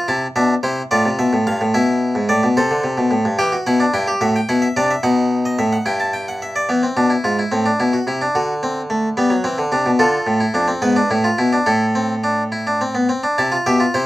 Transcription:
0.08 C3 E4 A5
0.36 B2 D4 E5
0.63 C3 E4 C5
0.91 A2 F4 D5
1.05 C3
1.19 B2 E5
1.33 A2
1.47 G2 F5
1.61 A2
1.74 B2 E4 E5
2.15 G#2
2.29 A2 D5
2.43 B2
2.57 C3 A4 C5
2.71 D3
2.84 C3
2.98 B2
3.11 A2
3.25 G2
3.39 E3 G4 G5
3.52 F#4
3.66 B2 E4 F#5
3.80 D4
3.94 G2 E4 G5
4.08 G4
4.21 A2 F#4 E5
4.36 G5
4.49 B2 E4 F#5
4.62 E5
4.77 C3 D4 D5
4.91 E5
5.03 B2 D#4 F#5
5.45 D#5
5.59 A2 E5
5.73 F#5
5.86 G2 E4 G5
6.00 A5
6.13 G5
6.28 F#5
6.42 E5
6.56 D5
6.69 E3 B3
6.83 C4
6.97 B2 D4
7.10 E4
7.24 G#2 F4
7.39 E4
7.52 A2 C4
7.66 D4
7.80 B2 E4
7.93 F#4
8.07 C3 E4
8.21 D4
8.35 D3 F#4
8.63 C4
8.90 A3
9.17 G3 B3
9.30 F#3
9.44 E3 C4
9.58 D3
9.72 C3 D4
9.86 B2
9.99 D3 F4 A4
10.27 A2
10.40 E4
10.54 F2 D4
10.68 C4
10.82 G#2 B3 B4
10.96 D4
11.10 A2 E4
11.24 F4
11.38 B2 E4
11.53 D4
11.66 A2 E4 A4
11.95 C4
12.24 D4
12.52 E4
12.67 D4
12.81 C4
12.95 B3
13.09 C4
13.23 D4
13.38 C3 E4 A5
13.52 F4
13.66 B2 G4 E5
13.80 F4
13.94 C3 E4 C5

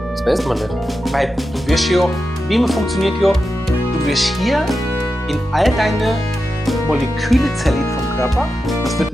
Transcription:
Already playing: A#1 A#2 B3 G#4 A#4 D5
0.39 snare
0.55 snare
0.69 A#1 B3 G#4 A#4 E5
0.77 F5
0.88 snare
1.03 A#5, snare
1.36 D2, snare
1.54 snare
1.69 D#2 D#3 A#3 D#4 F#4 A#4, kick, crash
2.02 ride
2.06 G#3 G#4
2.36 F#3 F#4, ride
2.68 A#3 D#4 F4 F#4 A#4, snare, ride
2.76 F#4
3.01 ride
3.34 A#1 F#3 F#4, kick, ride
3.67 B1 B2 B3 D#4 F#4, kick, ride
3.72 G#3 B3 D#4 G#4
4.01 snare, ride
4.35 ride
4.39 A#3 A#4
4.67 B3 D#4 F#4 G#4 B4, snare, ride
5.00 ride
5.33 G1, ride
5.65 G#1 G#2 B3 D#4 G4, kick, ride
5.70 A#3 G#4 A#4
5.99 ride
6.04 G#3 G#4
6.34 F#3 F#4, ride
6.65 A#3 D#4 A#4, snare, ride
6.70 A#3 B3 A#4
7.00 ride
7.32 A1 F#3 F#4, kick, ride
7.65 A#1 A#2 G#3 D#4 F4 G#4 A#4, kick, ride
7.99 snare, ride
8.32 kick, ride
8.37 A#3 A#4
8.64 A#1 A#3 D4 F4 A#4, snare
8.70 D4 D5
8.84 snare
8.99 high tom

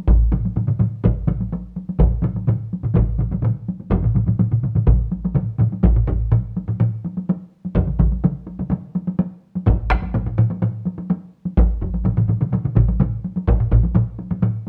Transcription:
0.08 taiko, taiko low-mid, taiko mid, taiko high
0.32 taiko low-mid, taiko mid, taiko high
0.45 taiko high
0.56 taiko low-mid, taiko mid, taiko high
0.68 taiko low-mid, taiko mid
0.79 taiko low-mid, taiko mid, taiko high
1.04 taiko, taiko low-mid, taiko mid, taiko high
1.27 taiko low-mid, taiko mid, taiko high
1.40 taiko high
1.52 taiko high
1.76 taiko high
1.89 taiko high
1.99 taiko, taiko low-mid, taiko mid, taiko high
2.23 taiko low-mid, taiko mid, taiko high
2.36 taiko high
2.47 taiko low-mid, taiko mid, taiko high
2.73 taiko high
2.83 taiko low-mid, taiko mid
2.95 taiko, taiko low-mid, taiko mid, taiko high
3.18 taiko low-mid, taiko mid, taiko high
3.31 taiko low-mid, taiko mid, taiko high
3.42 taiko low-mid, taiko mid, taiko high
3.68 taiko high
3.81 taiko high
3.90 taiko, taiko low-mid, taiko mid, taiko high
4.02 taiko low-mid, taiko mid
4.15 taiko low-mid, taiko mid, taiko high
4.26 taiko low-mid, taiko mid, taiko high
4.39 taiko low-mid, taiko mid, taiko high
4.51 taiko low-mid, taiko mid
4.63 taiko low-mid, taiko mid, taiko high
4.75 taiko low-mid, taiko mid, taiko high
4.87 taiko, taiko low-mid, taiko mid, taiko high
5.12 taiko high
5.25 taiko high
5.35 taiko low-mid, taiko mid, taiko high
5.58 taiko low-mid, taiko mid, taiko high
5.72 taiko high
5.84 taiko, taiko low-mid, taiko high
5.96 taiko low-mid
6.07 taiko, taiko low-mid, taiko high
6.32 taiko low-mid, taiko high
6.57 taiko high
6.68 taiko low-mid, taiko high
6.80 taiko low-mid, taiko high
7.05 taiko high
7.17 taiko high
7.29 taiko high
7.65 taiko high
7.75 taiko, taiko mid, taiko high
7.87 taiko mid
7.99 taiko, taiko mid, taiko high
8.12 taiko high
8.24 taiko mid, taiko high
8.47 taiko high
8.59 taiko mid, taiko high
8.70 taiko mid, taiko high
8.95 taiko high
9.07 taiko high
9.19 taiko high
9.55 taiko high
9.66 taiko, taiko low-mid, taiko high
9.90 taiko rim, taiko, taiko high
10.02 taiko high
10.14 taiko low-mid, taiko high
10.26 taiko low-mid
10.38 taiko low-mid, taiko high
10.50 taiko high
10.62 taiko low-mid, taiko high
10.85 taiko high
10.98 taiko high
11.10 taiko high
11.45 taiko high
11.57 taiko, taiko high
11.81 taiko, taiko high
11.94 taiko high
12.05 taiko low-mid, taiko mid, taiko high
12.17 taiko low-mid, taiko mid
12.29 taiko low-mid, taiko mid, taiko high
12.41 taiko low-mid, taiko mid, taiko high
12.53 taiko low-mid, taiko mid, taiko high
12.65 taiko low-mid, taiko mid
12.76 taiko, taiko low-mid, taiko mid, taiko high
12.88 taiko high
13.00 taiko low-mid, taiko mid, taiko high
13.24 taiko high
13.36 taiko high
13.47 taiko, taiko low-mid, taiko high
13.60 taiko low-mid
13.71 taiko, taiko low-mid, taiko high
13.83 taiko high
13.95 taiko low-mid, taiko high
14.19 taiko high
14.31 taiko low-mid, taiko high
14.42 taiko low-mid, taiko high

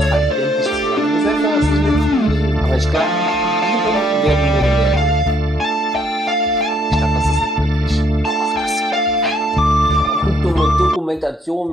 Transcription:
Already playing: D2 A3 D4 F4 A4 C#5
0.14 D5
0.31 C5
0.66 G4
0.97 D4
1.62 D2
1.95 D2
2.28 D2
2.61 D2
2.95 F5 A5
3.28 F5 A5
3.62 F5 A5
3.95 D5 G5
4.27 D2 D5 G5
4.61 C2 D5 G5
4.92 D2
4.97 F5
5.25 D2 A3 D4 F4 A4
5.60 A5
5.96 G5
6.27 F5
6.61 A5
6.92 D2 A5
7.25 D2
7.58 D2
7.90 D2
8.25 A5
8.57 G5
8.93 F5
9.26 A5
9.57 D2 D6
9.89 D2
10.06 muted fingered electric bass stroke
10.22 D2
10.54 D2 A3 D4 F4 A4 D6

